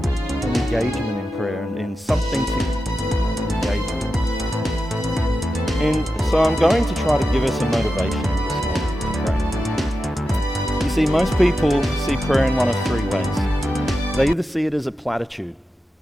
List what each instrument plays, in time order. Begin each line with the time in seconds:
Already playing: analog synth pad D#3
0.04 analog synth bass C#2, analog polysynth F3 C#4 D#4 G#4, analog synth pad G#3 C#4 D#4, violin section F4 F5, kick, closed hi-hat
0.17 closed hi-hat
0.29 analog synth bass C#2, closed hi-hat
0.42 analog synth bass G#1, analog polysynth D#3 C#4 D#4 G#4, violin section F#4 F#5, closed hi-hat
0.55 analog synth bass C#2, kick, snare, closed hi-hat
0.68 closed hi-hat
0.81 analog synth bass G#1, violin section G#4 G#5, closed hi-hat
0.93 analog synth bass C#2, analog polysynth G#3 D4 E4 B4, closed hi-hat
1.32 analog polysynth G#3 D4 E4 B4
1.70 analog polysynth G#3 D4 E4 B4
2.09 analog synth bass A1, analog synth pad E3 C4 A4, analog polysynth A3 C4 E4 B4, violin section B4 B5, kick, closed hi-hat, crash
2.22 closed hi-hat
2.34 analog synth bass A1, closed hi-hat
2.47 analog synth bass A1, analog polysynth A3 C4 E4 B4, closed hi-hat
2.60 analog synth bass A1, kick, snare, closed hi-hat
2.73 closed hi-hat
2.86 analog synth bass A1, violin section B4 B5, closed hi-hat
2.99 analog synth bass G1, analog polysynth A3 C4 E4 B4, closed hi-hat
3.11 analog synth bass A1, kick, closed hi-hat
3.24 analog synth bass A1
3.37 analog synth bass A1, analog polysynth A3 C4 E4 B4, closed hi-hat
3.50 analog synth bass A1, violin section A4 A5, closed hi-hat
3.63 analog synth bass A1, violin section C5 C6, kick, snare, closed hi-hat
3.75 analog polysynth A3 C4 E4 B4
3.88 analog synth bass A1, closed hi-hat
4.01 analog synth bass A1, closed hi-hat
4.14 analog synth bass A1, analog polysynth A3 C4 E4 B4, violin section B4 B5, kick, closed hi-hat
4.27 closed hi-hat
4.39 analog synth bass A1, closed hi-hat
4.52 analog synth bass A2, analog polysynth A3 C4 E4 B4, closed hi-hat
4.65 analog synth bass A1, violin section B4 B5, kick, snare, closed hi-hat
4.78 closed hi-hat
4.91 analog synth bass A2, violin section B4 B5, closed hi-hat
5.04 analog synth bass A1, analog polysynth A3 C4 E4 B4, closed hi-hat
5.17 analog synth bass A2, kick, closed hi-hat
5.29 analog synth bass A1
5.42 analog synth bass E2, analog polysynth A3 C4 E4 B4, closed hi-hat
5.55 analog synth bass E2, violin section A4 A5, closed hi-hat
5.68 analog synth bass A1, violin section C5 C6, kick, snare, closed hi-hat
5.81 analog polysynth A3 C4 E4 B4
5.93 analog synth bass A1, closed hi-hat
6.06 analog synth bass A1, closed hi-hat
6.19 analog synth bass D2, analog synth pad F#3 A3 D4, analog polysynth A3 D4 F#4 D5, violin section B4 B5, kick, closed hi-hat
6.32 closed hi-hat
6.45 analog synth bass D2, closed hi-hat
6.58 analog synth bass D2, analog polysynth A3 D4 F#4 D5, closed hi-hat
6.70 analog synth bass D2, kick, snare, closed hi-hat
6.83 closed hi-hat
6.96 analog synth bass D2, violin section B4 B5, closed hi-hat
7.09 analog synth bass C2, analog polysynth A3 D4 F#4 D5, closed hi-hat
7.22 analog synth bass D2, kick, closed hi-hat
7.34 analog synth bass D2
7.47 analog synth bass D2, analog polysynth A3 D4 F#4 D5, closed hi-hat
7.60 analog synth bass D2, violin section A4 A5, closed hi-hat
7.73 analog synth bass D2, violin section C5 C6, kick, snare, closed hi-hat
7.86 analog polysynth A3 D4 F#4 D5
7.98 analog synth bass D2, closed hi-hat
8.11 analog synth bass D2, closed hi-hat
8.24 analog synth bass D2, analog polysynth A3 D4 F#4 D5, analog synth pad E4, violin section B4 B5, kick, closed hi-hat
8.37 closed hi-hat
8.50 analog synth bass D2, closed hi-hat
8.62 analog synth bass D1, analog polysynth A3 D4 F#4 D5, closed hi-hat
8.75 analog synth bass D2, kick, snare, closed hi-hat
8.88 closed hi-hat
9.01 analog synth bass D1, violin section B4 B5, closed hi-hat
9.14 analog synth bass D2, analog polysynth A3 D4 F#4 D5, closed hi-hat
9.27 analog synth bass D1, violin section A4 A5, kick, closed hi-hat
9.40 analog synth bass D2, closed hi-hat
9.52 analog synth bass A1, analog polysynth A3 D4 F#4 D5, closed hi-hat
9.65 analog synth bass A1, closed hi-hat
9.78 analog synth bass D2, kick, snare, closed hi-hat
9.91 analog polysynth A3 D4 F#4 D5, closed hi-hat
10.04 analog synth bass D2, closed hi-hat
10.16 analog synth bass D2, closed hi-hat
10.29 analog synth bass G1, analog synth pad D3 G3 B3 G4, analog polysynth B3 D4 G4 D5, violin section B4 B5, kick, closed hi-hat
10.42 closed hi-hat
10.55 analog synth bass G1, closed hi-hat
10.68 analog synth bass G1, analog polysynth B3 D4 G4 D5, closed hi-hat
10.81 analog synth bass G1, kick, snare, closed hi-hat
10.94 closed hi-hat
11.06 analog synth bass G1, violin section B4 B5, closed hi-hat
11.19 analog synth bass D1, analog polysynth B3 D4 G4 D5, closed hi-hat
11.32 analog synth bass G1, kick, closed hi-hat
11.45 analog synth bass G1
11.58 analog synth bass G1, analog polysynth B3 D4 G4 D5, closed hi-hat
11.70 analog synth bass G1, violin section A4 A5, closed hi-hat
11.83 analog synth bass G1, violin section D5 D6, kick, snare, closed hi-hat
11.96 analog polysynth B3 D4 G4 D5
12.09 analog synth bass G1, closed hi-hat
12.22 analog synth bass G1, closed hi-hat
12.34 analog synth bass G1, analog polysynth B3 D4 G4 D5, violin section B4 B5, kick, closed hi-hat
12.47 closed hi-hat
12.60 analog synth bass G1, closed hi-hat
12.73 analog synth bass G2, analog polysynth B3 D4 G4 D5, closed hi-hat
12.86 analog synth bass G1, kick, snare, closed hi-hat
12.99 closed hi-hat
13.11 analog synth bass G2, violin section B4 B5, closed hi-hat
13.24 analog synth bass G1, analog polysynth B3 D4 G4 D5, closed hi-hat
13.37 analog synth bass G2, violin section A4 A5, kick, closed hi-hat
13.50 analog synth bass G1
13.63 analog synth bass D2, analog polysynth B3 D4 G4 D5, violin section G4 G5, closed hi-hat
13.75 analog synth bass D2, closed hi-hat
13.88 analog synth bass G1, violin section D5 D6, kick, snare, closed hi-hat
14.01 analog polysynth B3 D4 G4 D5
14.14 analog synth bass G1, closed hi-hat
14.27 analog synth bass G1, violin section B4 B5, closed hi-hat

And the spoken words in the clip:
an engagement in prayer and, and something to engage with. And so I'm going to try to give us a motivation this morning to pray. You see, most people see prayer in one of three ways. They either see it as a platitude,